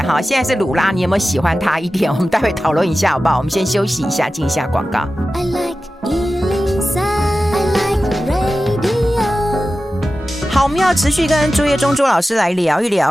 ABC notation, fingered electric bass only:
X:1
M:4/4
L:1/16
Q:"Swing 16ths" 1/4=120
K:C#m
V:1 name="Fingered electric bass" clef=bass
z3 G,, z G,,, z ^B,, F,, G,, F,, D,, z4 | z3 C,, z C, z F,, z B,,,2 z2 B,,2 B,,, | z3 E,, z E,,, z G,, C,, E,, C,, B,,, z4 | z3 F,, z F,,, z B,, z E,,2 z2 E,, z E,, |
z3 G,, z G,,, z ^B,, z2 G,,,3 F,, z F,, | z3 C,, z C, z F,, z B,,,2 z2 B,,2 B,,, |]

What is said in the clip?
哈，现在是鲁拉，你有没有喜欢他一点？我们待会讨论一下好不好？我们先休息一下，进一下广告。I like 好，我们要持续跟朱叶忠朱老师来聊一聊。